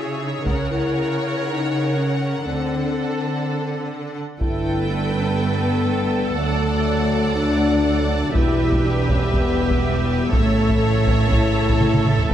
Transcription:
0.00 0.42 C#3 medium
0.00 0.21 E4 medium
0.00 0.42 G#4 medium
0.00 0.43 C#5 medium
0.00 0.42 E5 soft
0.21 0.45 D#4 medium
0.45 0.92 C#2 soft
0.45 2.40 C#3 medium
0.45 0.72 C#4 medium
0.45 2.39 A#4 soft
0.45 2.41 C#5 medium
0.45 4.17 F#5 soft
0.45 taiko soft
0.71 1.43 E4 medium
1.47 1.95 D#4 medium
1.97 2.45 C#4 soft
2.44 2.90 D2 soft
2.44 4.18 D3 soft
2.44 3.89 C4 medium
2.44 4.17 A4 soft
2.44 4.18 A4 soft
4.40 6.34 G1 soft
4.40 6.35 G2 soft
4.40 8.32 D3 medium
4.40 6.35 A3 soft
4.40 4.86 E4 medium
4.40 8.32 A4 soft
4.40 6.35 B4 soft
4.40 6.35 G5 soft
4.40 taiko medium
4.91 5.16 D4 medium
5.15 5.27 C#4 medium
5.28 5.39 B3 medium
5.41 6.37 B3 medium
6.37 8.32 D2 medium
6.37 8.32 D2 soft
6.37 8.32 F#3 soft
6.37 7.37 A3 medium
6.37 8.32 D5 soft
6.37 8.32 F#5 soft
7.36 8.34 D4 medium
8.34 10.29 E1 medium
8.34 10.30 E2 soft
8.34 10.30 B2 medium
8.34 10.30 G3 medium
8.34 8.84 E4 medium
8.34 10.29 G4 soft
8.34 10.30 B4 medium
8.34 12.27 E5 soft
8.34 taiko medium
8.72 taiko medium
8.85 9.10 D4 medium
9.09 9.22 C#4 medium
9.09 taiko medium
9.23 9.30 B3 medium
9.32 10.30 B3 medium
9.32 taiko medium
9.71 taiko medium
10.32 12.26 A1 medium
10.32 12.26 A2 medium
10.32 12.14 C#3 medium
10.32 11.32 A3 medium
10.32 12.33 A3 medium
10.32 12.33 A4 medium
10.32 12.26 C#5 medium
10.32 taiko medium
10.70 taiko medium
11.07 taiko medium
11.32 12.16 E4 medium
11.32 taiko medium
11.70 taiko medium
11.81 taiko mid medium
11.94 taiko mid medium
12.06 taiko mid medium
12.19 taiko low medium
12.29 12.33 G5 medium

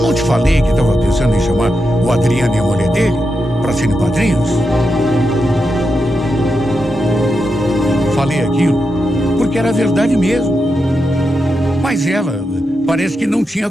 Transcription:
0.00 10.57 A#1 medium
0.00 10.58 A#2 medium
0.00 13.44 C#4 medium
0.00 13.44 D#4 medium
0.00 5.78 A#4 medium
0.00 10.60 D#5 medium
0.45 concert bass drum medium
5.48 13.44 G#4 medium
10.58 13.44 A#1 medium
10.58 13.44 A#2 medium
12.13 13.44 A#4 medium

